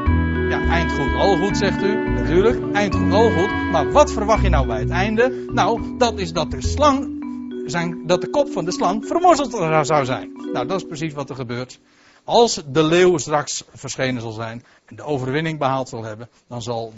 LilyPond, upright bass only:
\new Staff \with { instrumentName = "Upright bass" } { \clef bass \time 5/8 \key b \dorian \tempo 4 = 104 e,4 d,8. d,8. | d,8 r8 a,,8. d8 r16 | fis,4 e,8. cis,8. | b,,8 r16 b,,8 r8. b,,16 r16 |
e,4 d,16 e,16 e,8 r8 | r2 r8 | r2 r8 | r2 r8 |
r2 r8 | }